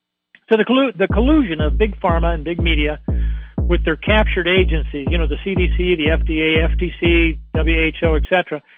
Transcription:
1.10 kick loud
1.60 kick loud
2.09 kick loud
2.59 kick loud
3.08 kick loud
3.58 kick loud
4.07 kick loud
4.57 kick loud
5.07 kick loud
5.56 kick loud
6.06 kick loud
6.55 kick loud
7.05 kick loud
7.55 kick loud
8.04 kick loud

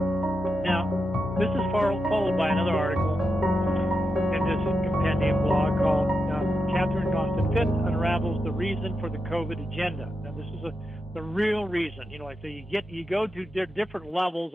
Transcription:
0.00 1.09 B1 medium
0.00 0.67 F#2 soft
0.00 0.13 F#3 soft
0.00 0.35 C#4 soft
0.00 0.45 C#5 soft
0.00 0.12 A#5 soft
0.00 1.14 C#6 soft
0.23 0.58 D#4 soft
0.23 0.58 A#5 soft
0.44 0.80 F#3 soft
0.44 0.81 C#5 soft
0.67 1.03 F#2 soft
0.67 1.03 A#5 soft
0.91 1.27 F#3 soft
0.91 1.27 C#5 soft
1.14 2.93 B1 soft
1.14 1.50 C#6 soft
1.36 1.72 F#2 soft
1.36 1.72 C#5 soft
1.58 1.95 F#3 soft
1.58 1.95 A#5 soft
1.81 2.18 C#4 soft
1.81 2.18 C#5 medium
2.04 2.41 D#4 soft
2.04 2.41 A#5 medium
2.27 2.64 F#3 soft
2.27 2.64 C#5 medium
2.50 2.87 F#2 soft
2.50 2.87 A#5 soft
2.73 2.96 F#3 soft
2.73 2.96 C#5 soft
2.96 4.89 F#1 medium
2.96 3.34 C#6 medium
3.19 3.57 C#2 soft
3.19 3.57 C#5 soft
3.42 3.81 F#3 medium
3.42 3.81 A#5 medium
3.66 4.06 C#4 soft
3.66 4.05 C#5 soft
3.91 4.30 A#5 medium
4.16 4.56 F#3 soft
4.16 4.56 C#5 medium
4.41 4.82 C#2 soft
4.41 4.82 A#5 medium
4.66 5.09 F#3 soft
4.66 5.09 C#5 soft
4.93 7.33 F#1 medium
4.93 5.37 C#6 medium
5.22 5.67 C#2 soft
5.22 5.66 C#5 medium
5.50 5.96 F#3 soft
5.50 5.97 A#5 soft
5.80 6.27 C#4 medium
5.80 6.27 C#5 soft
6.09 6.59 A#5 medium
6.41 6.93 F#3 soft
6.41 6.93 C#5 soft
6.73 7.25 C#2 soft
6.73 7.25 A#5 soft
7.05 7.37 F#3 soft
7.05 7.37 C#5 soft
7.37 11.54 G#1 soft
7.43 11.59 D#2 soft
7.49 11.65 G#3 soft
7.55 11.71 A#3 soft
7.60 11.76 D#4 soft
7.67 11.83 G#4 soft

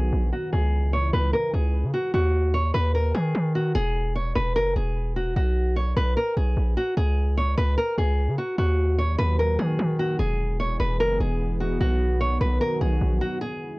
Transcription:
0.00 0.12 B1 loud
0.00 0.51 D#3 medium
0.00 0.51 F#3 medium
0.00 0.50 B3 medium
0.00 0.51 F#4 medium
0.00 0.30 G#4 medium
0.13 0.32 A#1 loud
0.33 0.50 F#4 medium
0.53 1.11 C#2 loud
0.53 2.12 C#3 medium
0.53 2.12 E3 medium
0.53 2.12 G#3 medium
0.53 2.12 E4 medium
0.53 0.91 G#4 medium
0.93 1.11 C#5 medium
1.13 1.33 C#2 loud
1.13 1.31 B4 medium
1.33 1.51 A#4 medium
1.54 1.85 C#2 loud
1.54 1.91 G#4 medium
1.84 1.93 C#3 loud
1.94 2.11 F#4 medium
2.14 2.72 D#2 loud
2.14 2.52 F#4 medium
2.54 2.71 C#5 medium
2.74 3.13 D#2 loud
2.74 2.92 B4 medium
2.95 3.12 A#4 medium
3.15 3.34 D#3 loud
3.15 3.52 G#4 medium
3.35 3.73 D#3 loud
3.55 3.72 F#4 medium
3.75 4.33 E1 loud
3.75 4.13 G#4 loud
4.15 4.33 C#5 medium
4.35 4.57 E1 loud
4.35 4.53 B4 medium
4.56 4.75 F#1 loud
4.56 4.73 A#4 medium
4.76 5.34 E1 loud
4.76 5.14 G#4 medium
5.16 5.33 F#4 medium
5.36 5.94 B1 loud
5.36 5.74 F#4 loud
5.76 5.94 C#5 medium
5.96 6.16 B1 loud
5.96 6.14 B4 medium
6.17 6.34 A#4 medium
6.37 6.56 B1 loud
6.37 6.75 G#4 medium
6.57 6.76 A#1 loud
6.77 6.94 F#4 medium
6.97 7.55 C#2 loud
6.97 7.35 G#4 medium
7.37 7.55 C#5 medium
7.58 7.77 C#2 loud
7.58 7.75 B4 medium
7.78 7.95 A#4 medium
7.98 8.29 C#2 loud
7.98 8.36 G#4 medium
8.28 8.38 C#3 loud
8.38 8.55 F#4 medium
8.58 9.16 D#2 loud
8.58 10.18 D#3 medium
8.58 10.18 F#3 medium
8.58 10.18 A#3 medium
8.58 8.96 F#4 loud
8.58 10.18 F#4 loud
8.98 9.16 C#5 medium
9.18 9.57 D#2 loud
9.18 9.36 B4 loud
9.39 9.56 A#4 medium
9.59 9.78 D#3 loud
9.59 9.97 G#4 medium
9.79 10.18 D#3 loud
9.99 10.17 F#4 medium
10.19 10.77 E1 loud
10.19 11.79 E3 medium
10.19 11.79 G#3 medium
10.19 13.38 B3 medium
10.19 10.57 G#4 loud
10.19 11.79 G#4 medium
10.60 10.77 C#5 medium
10.80 11.01 E1 loud
10.80 10.97 B4 medium
11.00 11.19 F#1 loud
11.00 11.17 A#4 medium
11.20 11.78 E1 loud
11.20 11.58 G#4 medium
11.60 11.78 F#4 medium
11.80 12.38 B1 loud
11.80 13.40 D#3 medium
11.80 13.40 F#3 medium
11.80 13.40 F#4 medium
11.80 12.18 F#4 loud
12.21 12.38 C#5 medium
12.41 12.60 B1 loud
12.41 12.58 B4 medium
12.61 12.78 A#4 medium
12.81 13.00 B1 loud
12.81 13.19 G#4 medium
13.01 13.21 A#1 loud
13.21 13.39 F#4 medium
13.41 13.79 C#3 medium
13.41 13.79 E3 medium
13.41 13.79 G#3 medium
13.41 13.79 E4 medium
13.41 13.79 G#4 medium

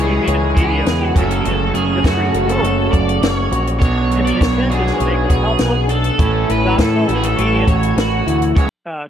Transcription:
0.00 0.18 C#2 medium
0.00 0.57 C#3 medium
0.00 1.14 C#3 medium
0.00 1.15 E3 medium
0.00 0.87 G#3 medium
0.00 1.15 G#3 medium
0.00 1.16 C#4 medium
0.00 1.14 E4 medium
0.00 1.15 E4 medium
0.00 0.55 G#4 medium
0.26 0.52 C#2 medium
0.26 2.62 C#5 medium
0.26 closed hi-hat medium
0.56 0.82 C#2 medium
0.56 1.15 G#4 medium
0.56 kick medium
0.56 closed hi-hat medium
0.60 1.06 G#4 medium
0.85 1.11 E2 medium
0.85 1.15 B3 medium
0.85 snare loud
0.85 closed hi-hat medium
1.06 1.19 F#4 medium
1.15 1.41 F#1 medium
1.15 2.02 F#2 medium
1.15 2.02 C#3 medium
1.15 1.44 F#3 medium
1.15 2.04 F#3 medium
1.15 2.03 A3 medium
1.15 2.05 C#4 loud
1.15 2.05 F#4 loud
1.15 kick loud
1.15 closed hi-hat medium
1.19 1.74 A4 loud
1.31 closed hi-hat medium
1.45 1.71 F#1 medium
1.45 4.11 F#3 medium
1.45 closed hi-hat medium
1.74 2.00 F#1 medium
1.74 3.23 C#4 medium
1.74 2.05 G#4 medium
1.74 closed hi-hat medium
2.03 3.50 F#2 medium
2.03 2.29 F#2 medium
2.03 3.50 C#3 medium
2.03 3.81 F#3 medium
2.03 3.51 A3 medium
2.03 3.83 C#4 medium
2.03 3.52 F#4 medium
2.03 2.50 F#4 medium
2.03 3.83 F#4 medium
2.03 kick medium
2.03 snare loud
2.03 closed hi-hat medium
2.32 2.59 F#1 medium
2.32 2.91 A4 medium
2.32 closed hi-hat medium
2.49 2.91 A4 medium
2.49 closed hi-hat medium
2.62 2.88 F#1 medium
2.62 3.84 C#5 medium
2.62 closed hi-hat medium
2.91 3.18 F#1 medium
2.91 3.82 A4 medium
2.91 3.20 D5 medium
2.91 kick medium
2.91 closed hi-hat medium
3.09 closed hi-hat medium
3.22 3.47 F#1 medium
3.22 3.84 C#4 medium
3.22 3.64 C#5 loud
3.22 snare loud
3.22 closed hi-hat medium
3.52 3.81 A#1 medium
3.52 4.41 F#4 medium
3.52 closed hi-hat medium
3.67 closed hi-hat medium
3.80 4.31 B1 medium
3.80 5.30 B2 medium
3.80 4.69 B2 medium
3.80 4.72 F#3 medium
3.80 4.69 B3 medium
3.80 4.70 D4 medium
3.80 4.25 C#5 loud
3.80 kick loud
3.80 closed hi-hat medium
3.84 4.70 F#4 medium
4.11 5.60 F#3 medium
4.11 closed hi-hat medium
4.25 4.41 D5 medium
4.25 closed hi-hat medium
4.41 4.91 B1 medium
4.41 5.87 D4 medium
4.41 4.69 C#5 medium
4.41 kick medium
4.41 snare loud
4.41 closed hi-hat medium
4.70 6.18 B2 medium
4.70 6.18 F#3 medium
4.70 6.18 B3 medium
4.70 6.17 D4 medium
4.70 5.27 F#4 medium
4.70 6.17 F#4 medium
4.70 5.29 G#4 medium
4.70 closed hi-hat medium
4.87 snare soft
4.99 5.25 B1 medium
4.99 7.36 C#5 medium
4.99 closed hi-hat medium
5.29 5.55 B1 medium
5.29 6.18 F#4 medium
5.29 5.90 G#4 medium
5.29 kick medium
5.29 closed hi-hat medium
5.59 6.10 B1 medium
5.59 6.18 B3 medium
5.59 snare loud
5.59 closed hi-hat medium
5.88 6.18 D4 medium
5.88 6.51 A4 medium
5.88 closed hi-hat medium
6.04 closed hi-hat medium
6.18 6.44 A1 medium
6.18 7.06 A2 medium
6.18 7.09 E3 medium
6.18 7.67 A3 medium
6.18 7.06 A3 medium
6.18 7.08 C#4 medium
6.18 7.08 E4 medium
6.18 kick loud
6.18 closed hi-hat medium
6.48 6.74 A1 medium
6.48 6.76 E4 medium
6.48 6.77 B4 loud
6.48 closed hi-hat medium
6.77 7.03 A2 medium
6.77 8.25 E4 medium
6.77 kick medium
6.77 snare loud
6.77 closed hi-hat medium
6.81 7.15 A4 medium
7.07 7.33 A1 medium
7.07 8.55 A2 medium
7.07 8.55 E3 medium
7.07 8.55 A3 medium
7.07 8.57 C#4 medium
7.07 8.55 E4 medium
7.07 7.66 F#4 medium
7.07 closed hi-hat medium
7.16 7.23 G#4 medium
7.23 7.68 A4 medium
7.23 closed hi-hat medium
7.36 7.63 A1 medium
7.36 8.69 C#5 medium
7.36 closed hi-hat medium
7.67 7.92 A1 medium
7.67 8.56 F#4 medium
7.67 7.95 C#5 medium
7.67 kick medium
7.67 closed hi-hat medium
7.83 closed hi-hat medium
7.96 8.22 A1 medium
7.96 8.56 A3 medium
7.96 8.39 F#4 medium
7.96 snare loud
7.96 closed hi-hat medium
8.27 8.52 D2 medium
8.27 8.56 E4 medium
8.27 closed hi-hat medium
8.42 closed hi-hat medium
8.56 8.69 C#2 medium
8.56 8.69 C#3 medium
8.56 8.69 E3 medium
8.56 8.69 G#3 medium
8.56 8.69 C#4 medium
8.56 8.69 E4 medium
8.56 8.69 C#5 medium
8.56 kick loud
8.56 closed hi-hat medium

